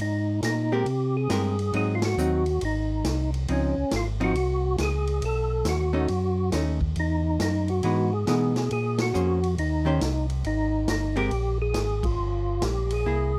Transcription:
0.00 G#2 D#4, ride
0.42 A#2 D#4, snare, hi-hat pedal, ride
0.72 G#3 C4 G4 A#4
0.86 C3, ride
1.17 G#4
1.29 G2 G#3 C4 G4 A#4, snare, hi-hat pedal, ride
1.59 ride
1.73 G#2 F#3 C4 D#4 G#4, ride
1.95 F4
2.02 F#4, snare, ride
2.17 D#2 F#3 C4 D#4, hi-hat pedal
2.46 ride
2.61 G#1 D#4, ride
3.04 C2, snare, hi-hat pedal, ride
3.34 ride
3.48 C#2 F3 C4 C#4 D#4, ride
3.78 C#2
3.91 G#1, snare, hi-hat pedal, ride
3.96 F4
4.20 F3 C4 D#4 F#4, ride
4.34 C2, ride
4.78 C#2 G#4, snare, hi-hat pedal, ride
5.07 ride
5.22 B1 A4, ride
5.65 D#2, snare, hi-hat pedal, ride
5.69 F#4
5.93 A3 C#4 D#4
6.08 F#2, ride
6.52 D#2 A3 C#4 D#4, snare, hi-hat pedal, ride
6.81 kick
6.96 E2 D#4, ride
7.40 F#2 D#4, snare, hi-hat pedal, ride
7.68 F#4, ride
7.83 G#2 E3 G#3 B3 D#4, ride
8.13 G#4
8.27 B2 E3 G#3 B3 D#4, snare, hi-hat pedal, ride
8.56 snare, ride
8.71 A#2 G#4, ride
8.98 F#4, snare, ride
9.14 F2 A#3 C#4 G#4 C5, hi-hat pedal
9.43 ride
9.58 D#2 D#4, ride
9.85 D#3 C#4 G4 C5
10.01 C2, snare, hi-hat pedal, ride
10.30 ride
10.44 G#1 D#4, ride
10.88 G1 D#4, snare, hi-hat pedal, ride
11.16 G#3 C4 G4 A#4, ride
11.31 A#1, ride
11.62 G#4
11.74 G#1, snare, hi-hat pedal, ride
12.03 F4, kick, ride
12.18 G1
12.62 A#1 G4, snare, hi-hat pedal, ride
12.90 G#4, ride
13.05 C2 A#3 E4 G#4

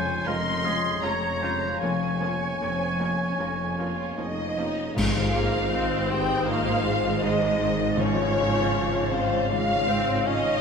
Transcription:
Already playing: F1 F2 C#3 F3 G#3 C#4 F4 C5 C#5 G#5
0.25 F1 F2 F3 G#3 C#4 F4 A#4 D#5 C6
0.64 F3 G#3 C#4 F4 G#4
1.02 F1 F2 F3 G#3 C#4 F4 C#5 A#5
1.41 F3 G#3 C#4 F4 C5
1.64 F3
1.68 A#3
1.77 F1 F2 C#4 F4 C#5
1.81 F1 F2 F3 A#3 G#5
2.21 F3 A#3 C#4 F4
2.60 F1 F2 F3 A#3 C4
2.99 F3 A#3 C#4 F4
3.38 F1 F2 F3 A#3
3.78 F3 A#3 C#4 F4
4.17 F1 F2 F3 A#3 D#4 D#5
4.57 F3 A#3 C#4 D#4 F4
4.96 G#1 G#2 G#3 F4 C5 F5, concert bass drum, crash
5.16 D#3 C5
5.35 A#3 C4 G#4
5.54 D#4 C5
5.72 C4 D#4 D#5
5.91 C5
6.09 G#3 G4 D#5 G5
6.29 C5 D#6
6.47 D#3 A#3 F4 D#5 F5
6.66 C5 D#6
6.84 G#3 G#4 D#5
7.04 C5
7.23 D#4 D#5
7.41 D#4 C5
7.61 G#3 C4
7.79 D#3 C5
7.97 G#2 F3 C#4 C#5 F5
8.16 G#3 C#5
8.35 C#3 F4
8.53 F4 C#5
8.73 F4
8.92 F4 C#5
9.11 C#3 C4 C5 F5
9.31 C#5 C#6
9.50 G#3 F4 F5
9.69 C#5 C#6
9.88 C4 F4 F5
10.07 C#5
10.26 C#4 D#4 F4 D#5
10.45 C#5

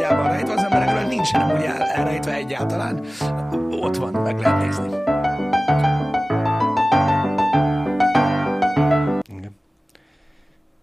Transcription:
0.10 G1 G2 E5
0.26 F#5
0.41 C4 E4 G4
0.58 G5
0.72 C2 C3 F#5
0.88 G5
1.04 C4 D#4 G4
1.19 A5
1.35 G1 G2 G5
1.50 D#5
1.66 C4 D#4 G4
1.81 G5
1.97 D2 D3 F#5
2.28 A3 D4
2.59 A1 A2
2.91 A3 D4
3.21 D2 D3
3.52 E2 E3
3.82 F#2 F#3
4.14 A2 A3
4.45 G1 G2 E5
4.77 G3 B3 D4
4.93 D5
5.07 D2 D3 E5
5.24 F#5
5.38 G3 B3 D4
5.53 G5
5.68 D2 D3 F#5
5.84 G5
6.00 A3 C4 D4
6.14 F#5
6.30 A1 A2
6.45 A5
6.60 A3 C4 D4 B5
6.77 A5
6.92 G1 G2 G5
7.08 A5
7.24 G3 B3 D4
7.38 A5
7.53 D2 D3 G5
7.86 G3 B3 D4
8.00 F#5
8.15 G1 G2 G5
8.46 G3 B3 D4
8.62 F#5
8.76 D2 D3
8.91 E5
9.07 G3 B3 D4

